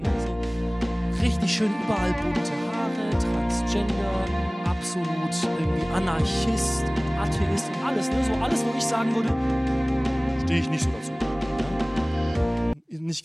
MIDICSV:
0, 0, Header, 1, 8, 480
1, 0, Start_track
1, 0, Key_signature, -3, "minor"
1, 0, Tempo, 769231
1, 34, Time_signature, 4, 2, 24, 8
1, 7945, End_track
2, 0, Start_track
2, 0, Title_t, "Violin section"
2, 0, Program_c, 0, 48
2, 33, Note_on_c, 0, 65, 75
2, 35, Note_off_c, 0, 65, 0
2, 35, Note_on_c, 0, 65, 75
2, 7718, Note_on_c, 0, 74, 82
2, 7725, Note_off_c, 0, 65, 0
2, 7945, Note_off_c, 0, 74, 0
2, 7945, End_track
3, 0, Start_track
3, 0, Title_t, "Tine electric piano"
3, 0, Program_c, 1, 4
3, 0, Control_c, 1, 64, 127
3, 25, Note_on_c, 1, 53, 85
3, 31, Note_on_c, 1, 58, 73
3, 37, Note_on_c, 1, 62, 76
3, 40, Note_on_c, 1, 70, 90
3, 42, Control_c, 1, 64, 0
3, 156, Control_c, 1, 64, 127
3, 1443, Note_off_c, 1, 53, 0
3, 1447, Note_off_c, 1, 58, 0
3, 1449, Note_off_c, 1, 62, 0
3, 1451, Note_off_c, 1, 70, 0
3, 1474, Note_on_c, 1, 53, 77
3, 1477, Note_on_c, 1, 58, 72
3, 1477, Note_on_c, 1, 62, 71
3, 1480, Note_on_c, 1, 70, 88
3, 1928, Note_off_c, 1, 53, 0
3, 1929, Note_off_c, 1, 58, 0
3, 1930, Note_off_c, 1, 62, 0
3, 1931, Note_off_c, 1, 70, 0
3, 1951, Note_on_c, 1, 53, 91
3, 1958, Note_on_c, 1, 58, 77
3, 1962, Note_on_c, 1, 62, 78
3, 1966, Note_on_c, 1, 70, 93
3, 3367, Note_off_c, 1, 53, 0
3, 3370, Note_off_c, 1, 58, 0
3, 3372, Note_off_c, 1, 62, 0
3, 3374, Note_off_c, 1, 70, 0
3, 3387, Note_on_c, 1, 53, 81
3, 3392, Note_on_c, 1, 58, 73
3, 3394, Note_on_c, 1, 62, 70
3, 3397, Note_on_c, 1, 70, 88
3, 3845, Note_off_c, 1, 53, 0
3, 3847, Note_off_c, 1, 58, 0
3, 3848, Note_off_c, 1, 62, 0
3, 3850, Note_off_c, 1, 70, 0
3, 3864, Note_on_c, 1, 51, 81
3, 3868, Note_on_c, 1, 58, 85
3, 3871, Note_on_c, 1, 60, 79
3, 3879, Note_on_c, 1, 67, 95
3, 3881, Control_c, 1, 64, 0
3, 4004, Control_c, 1, 64, 127
3, 5283, Note_off_c, 1, 51, 0
3, 5285, Note_off_c, 1, 58, 0
3, 5287, Note_off_c, 1, 60, 0
3, 5290, Note_off_c, 1, 67, 0
3, 5305, Note_on_c, 1, 58, 78
3, 5306, Note_on_c, 1, 51, 80
3, 5308, Note_on_c, 1, 60, 76
3, 5309, Note_on_c, 1, 67, 94
3, 5764, Note_off_c, 1, 51, 0
3, 5764, Note_off_c, 1, 58, 0
3, 5765, Note_off_c, 1, 60, 0
3, 5765, Note_off_c, 1, 67, 0
3, 5783, Note_on_c, 1, 51, 86
3, 5790, Note_on_c, 1, 58, 82
3, 5793, Note_on_c, 1, 60, 74
3, 5796, Note_on_c, 1, 67, 102
3, 6967, Note_off_c, 1, 51, 0
3, 6970, Note_off_c, 1, 58, 0
3, 6972, Note_off_c, 1, 60, 0
3, 6973, Note_off_c, 1, 67, 0
3, 6992, Note_on_c, 1, 51, 102
3, 6996, Note_on_c, 1, 58, 88
3, 6998, Note_on_c, 1, 60, 82
3, 6999, Note_on_c, 1, 67, 105
3, 7334, Note_off_c, 1, 51, 0
3, 7336, Note_off_c, 1, 58, 0
3, 7337, Note_off_c, 1, 60, 0
3, 7338, Note_off_c, 1, 67, 0
3, 7357, Note_on_c, 1, 51, 89
3, 7363, Note_on_c, 1, 58, 81
3, 7365, Note_on_c, 1, 60, 81
3, 7367, Note_on_c, 1, 72, 100
3, 7683, Note_off_c, 1, 51, 0
3, 7686, Note_off_c, 1, 58, 0
3, 7687, Note_off_c, 1, 60, 0
3, 7688, Note_off_c, 1, 72, 0
3, 7702, Note_on_c, 1, 53, 87
3, 7707, Note_on_c, 1, 58, 86
3, 7712, Note_on_c, 1, 62, 82
3, 7716, Note_on_c, 1, 70, 91
3, 7722, Control_c, 1, 64, 0
3, 7823, Control_c, 1, 64, 127
3, 7945, Note_off_c, 1, 53, 0
3, 7945, Note_off_c, 1, 58, 0
3, 7945, Note_off_c, 1, 62, 0
3, 7945, Note_off_c, 1, 70, 0
3, 7945, End_track
4, 0, Start_track
4, 0, Title_t, "Cello"
4, 0, Program_c, 2, 42
4, 38, Note_on_c, 2, 55, 97
4, 145, Note_off_c, 2, 55, 0
4, 286, Note_on_c, 2, 53, 96
4, 975, Note_off_c, 2, 53, 0
4, 1006, Note_on_c, 2, 62, 111
4, 1732, Note_on_c, 2, 60, 94
4, 1741, Note_off_c, 2, 62, 0
4, 1968, Note_on_c, 2, 58, 94
4, 1977, Note_off_c, 2, 60, 0
4, 2440, Note_off_c, 2, 58, 0
4, 2445, Note_on_c, 2, 55, 83
4, 2927, Note_on_c, 2, 53, 84
4, 2937, Note_off_c, 2, 55, 0
4, 3640, Note_off_c, 2, 53, 0
4, 3892, Note_on_c, 2, 55, 103
4, 4070, Note_off_c, 2, 55, 0
4, 4081, Note_on_c, 2, 53, 68
4, 4114, Note_on_c, 2, 51, 102
4, 4123, Note_off_c, 2, 53, 0
4, 4835, Note_on_c, 2, 60, 121
4, 4845, Note_off_c, 2, 51, 0
4, 5316, Note_on_c, 2, 58, 107
4, 5325, Note_off_c, 2, 60, 0
4, 5792, Note_on_c, 2, 60, 104
4, 5802, Note_off_c, 2, 58, 0
4, 7233, Note_off_c, 2, 60, 0
4, 7723, Note_on_c, 2, 58, 96
4, 7945, Note_off_c, 2, 58, 0
4, 7945, End_track
5, 0, Start_track
5, 0, Title_t, "Analog synth bass"
5, 0, Program_c, 3, 38
5, 30, Note_on_c, 3, 34, 100
5, 731, Note_off_c, 3, 34, 0
5, 750, Note_on_c, 3, 38, 89
5, 869, Note_off_c, 3, 38, 0
5, 1232, Note_on_c, 3, 34, 89
5, 1350, Note_off_c, 3, 34, 0
5, 1369, Note_on_c, 3, 29, 91
5, 1462, Note_off_c, 3, 29, 0
5, 1948, Note_on_c, 3, 34, 101
5, 2650, Note_off_c, 3, 34, 0
5, 2670, Note_on_c, 3, 38, 92
5, 2789, Note_off_c, 3, 38, 0
5, 3629, Note_on_c, 3, 29, 88
5, 3846, Note_off_c, 3, 29, 0
5, 3866, Note_on_c, 3, 36, 103
5, 4569, Note_off_c, 3, 36, 0
5, 4586, Note_on_c, 3, 41, 94
5, 4707, Note_off_c, 3, 41, 0
5, 5067, Note_on_c, 3, 36, 93
5, 5187, Note_off_c, 3, 36, 0
5, 5201, Note_on_c, 3, 31, 92
5, 5298, Note_off_c, 3, 31, 0
5, 5790, Note_on_c, 3, 36, 99
5, 6491, Note_off_c, 3, 36, 0
5, 6508, Note_on_c, 3, 41, 91
5, 6628, Note_off_c, 3, 41, 0
5, 6987, Note_on_c, 3, 31, 90
5, 7205, Note_off_c, 3, 31, 0
5, 7225, Note_on_c, 3, 31, 88
5, 7468, Note_on_c, 3, 39, 89
5, 7478, Note_off_c, 3, 31, 0
5, 7685, Note_off_c, 3, 39, 0
5, 7710, Note_on_c, 3, 34, 95
5, 7945, Note_off_c, 3, 34, 0
5, 7945, End_track
6, 0, Start_track
6, 0, Title_t, "Impact"
6, 0, Program_c, 4, 103
6, 7710, Note_on_c, 4, 60, 72
6, 7945, Note_off_c, 4, 60, 0
6, 7945, End_track
7, 0, Start_track
7, 0, Title_t, "Reverse cymbal"
7, 0, Program_c, 5, 119
7, 6750, Note_on_c, 5, 60, 71
7, 7712, Note_off_c, 5, 60, 0
7, 7945, End_track
8, 0, Start_track
8, 0, Title_t, "Drums"
8, 30, Note_on_c, 9, 36, 105
8, 31, Note_on_c, 9, 51, 88
8, 92, Note_off_c, 9, 36, 0
8, 94, Note_off_c, 9, 51, 0
8, 165, Note_on_c, 9, 51, 40
8, 227, Note_off_c, 9, 51, 0
8, 270, Note_on_c, 9, 51, 63
8, 332, Note_off_c, 9, 51, 0
8, 507, Note_on_c, 9, 51, 77
8, 514, Note_on_c, 9, 38, 96
8, 569, Note_off_c, 9, 51, 0
8, 576, Note_off_c, 9, 38, 0
8, 748, Note_on_c, 9, 36, 88
8, 750, Note_on_c, 9, 51, 63
8, 811, Note_off_c, 9, 36, 0
8, 812, Note_off_c, 9, 51, 0
8, 889, Note_on_c, 9, 38, 49
8, 951, Note_off_c, 9, 38, 0
8, 985, Note_on_c, 9, 51, 86
8, 1048, Note_off_c, 9, 51, 0
8, 1127, Note_on_c, 9, 38, 38
8, 1189, Note_off_c, 9, 38, 0
8, 1225, Note_on_c, 9, 51, 60
8, 1287, Note_off_c, 9, 51, 0
8, 1360, Note_on_c, 9, 51, 41
8, 1423, Note_off_c, 9, 51, 0
8, 1466, Note_on_c, 9, 46, 76
8, 1473, Note_on_c, 9, 38, 111
8, 1528, Note_off_c, 9, 46, 0
8, 1535, Note_off_c, 9, 38, 0
8, 1706, Note_on_c, 9, 51, 64
8, 1769, Note_off_c, 9, 51, 0
8, 1841, Note_on_c, 9, 51, 41
8, 1903, Note_off_c, 9, 51, 0
8, 1945, Note_on_c, 9, 51, 86
8, 1948, Note_on_c, 9, 36, 107
8, 2007, Note_off_c, 9, 51, 0
8, 2010, Note_off_c, 9, 36, 0
8, 2083, Note_on_c, 9, 51, 42
8, 2145, Note_off_c, 9, 51, 0
8, 2185, Note_on_c, 9, 51, 62
8, 2247, Note_off_c, 9, 51, 0
8, 2320, Note_on_c, 9, 51, 40
8, 2383, Note_off_c, 9, 51, 0
8, 2426, Note_on_c, 9, 51, 78
8, 2433, Note_on_c, 9, 38, 105
8, 2488, Note_off_c, 9, 51, 0
8, 2495, Note_off_c, 9, 38, 0
8, 2567, Note_on_c, 9, 38, 32
8, 2629, Note_off_c, 9, 38, 0
8, 2663, Note_on_c, 9, 51, 61
8, 2726, Note_off_c, 9, 51, 0
8, 2906, Note_on_c, 9, 51, 82
8, 2907, Note_on_c, 9, 36, 104
8, 2968, Note_off_c, 9, 51, 0
8, 2969, Note_off_c, 9, 36, 0
8, 3149, Note_on_c, 9, 51, 59
8, 3211, Note_off_c, 9, 51, 0
8, 3383, Note_on_c, 9, 51, 84
8, 3390, Note_on_c, 9, 38, 113
8, 3446, Note_off_c, 9, 51, 0
8, 3452, Note_off_c, 9, 38, 0
8, 3519, Note_on_c, 9, 36, 87
8, 3582, Note_off_c, 9, 36, 0
8, 3625, Note_on_c, 9, 51, 64
8, 3687, Note_off_c, 9, 51, 0
8, 3866, Note_on_c, 9, 36, 106
8, 3866, Note_on_c, 9, 51, 80
8, 3928, Note_off_c, 9, 36, 0
8, 3929, Note_off_c, 9, 51, 0
8, 4001, Note_on_c, 9, 51, 40
8, 4063, Note_off_c, 9, 51, 0
8, 4108, Note_on_c, 9, 51, 58
8, 4171, Note_off_c, 9, 51, 0
8, 4345, Note_on_c, 9, 51, 77
8, 4352, Note_on_c, 9, 38, 99
8, 4408, Note_off_c, 9, 51, 0
8, 4415, Note_off_c, 9, 38, 0
8, 4583, Note_on_c, 9, 51, 64
8, 4586, Note_on_c, 9, 36, 85
8, 4646, Note_off_c, 9, 51, 0
8, 4648, Note_off_c, 9, 36, 0
8, 4728, Note_on_c, 9, 38, 52
8, 4790, Note_off_c, 9, 38, 0
8, 4828, Note_on_c, 9, 51, 82
8, 4890, Note_off_c, 9, 51, 0
8, 4967, Note_on_c, 9, 38, 38
8, 5029, Note_off_c, 9, 38, 0
8, 5064, Note_on_c, 9, 51, 66
8, 5127, Note_off_c, 9, 51, 0
8, 5203, Note_on_c, 9, 51, 43
8, 5265, Note_off_c, 9, 51, 0
8, 5308, Note_on_c, 9, 46, 80
8, 5315, Note_on_c, 9, 38, 108
8, 5371, Note_off_c, 9, 46, 0
8, 5378, Note_off_c, 9, 38, 0
8, 5547, Note_on_c, 9, 51, 67
8, 5610, Note_off_c, 9, 51, 0
8, 5683, Note_on_c, 9, 51, 40
8, 5746, Note_off_c, 9, 51, 0
8, 5788, Note_on_c, 9, 51, 84
8, 5789, Note_on_c, 9, 36, 110
8, 5851, Note_off_c, 9, 36, 0
8, 5851, Note_off_c, 9, 51, 0
8, 5926, Note_on_c, 9, 51, 40
8, 5989, Note_off_c, 9, 51, 0
8, 6033, Note_on_c, 9, 51, 64
8, 6095, Note_off_c, 9, 51, 0
8, 6166, Note_on_c, 9, 51, 41
8, 6228, Note_off_c, 9, 51, 0
8, 6270, Note_on_c, 9, 51, 78
8, 6277, Note_on_c, 9, 38, 101
8, 6333, Note_off_c, 9, 51, 0
8, 6339, Note_off_c, 9, 38, 0
8, 6411, Note_on_c, 9, 38, 36
8, 6473, Note_off_c, 9, 38, 0
8, 6750, Note_on_c, 9, 36, 110
8, 6750, Note_on_c, 9, 51, 83
8, 6813, Note_off_c, 9, 36, 0
8, 6813, Note_off_c, 9, 51, 0
8, 6991, Note_on_c, 9, 51, 73
8, 6998, Note_on_c, 9, 38, 96
8, 7053, Note_off_c, 9, 51, 0
8, 7060, Note_off_c, 9, 38, 0
8, 7120, Note_on_c, 9, 51, 73
8, 7127, Note_on_c, 9, 38, 101
8, 7183, Note_off_c, 9, 51, 0
8, 7190, Note_off_c, 9, 38, 0
8, 7229, Note_on_c, 9, 51, 76
8, 7236, Note_on_c, 9, 38, 104
8, 7292, Note_off_c, 9, 51, 0
8, 7299, Note_off_c, 9, 38, 0
8, 7360, Note_on_c, 9, 51, 74
8, 7367, Note_on_c, 9, 38, 99
8, 7423, Note_off_c, 9, 51, 0
8, 7430, Note_off_c, 9, 38, 0
8, 7465, Note_on_c, 9, 51, 75
8, 7472, Note_on_c, 9, 38, 101
8, 7527, Note_off_c, 9, 51, 0
8, 7534, Note_off_c, 9, 38, 0
8, 7708, Note_on_c, 9, 51, 92
8, 7709, Note_on_c, 9, 36, 110
8, 7770, Note_off_c, 9, 51, 0
8, 7771, Note_off_c, 9, 36, 0
8, 7844, Note_on_c, 9, 51, 39
8, 7906, Note_off_c, 9, 51, 0
8, 7945, End_track
0, 0, End_of_file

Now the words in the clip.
Ne? So richtig schön überall bunte Haare, Transgender, absolut irgendwie Anarchist und Atheist und alles. Ne? So alles, wo ich sagen würde, stehe ich nicht so dazu. Ja? Nicht